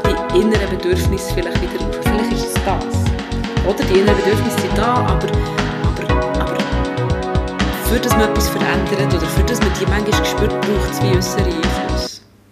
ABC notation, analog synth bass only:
X:1
M:4/4
L:1/16
Q:1/4=119
K:G#m
V:1 name="Analog synth bass" clef=bass
E,,, z E,,, z2 E,,, z E,, E,,, z E,,, z E,,, z E,,, z | F,,, z F,,, z2 F,,, z F,, F,,, z F,,, z F,,, z F,,, z | G,,, z G,,, z2 G,,, z G,, G,,, z G,,, z G,,, z G,,, z | B,,, z B,,, z2 B,,, z B,, B,,, z B,,, z B,,, z B,,, z |
C,, z C,, z2 C,, z C, C,, z C,, z C,, z C,, z | B,,, z B,,, z2 B,,, z B,, B,,, z B,,, z B,,, z B,,, z |]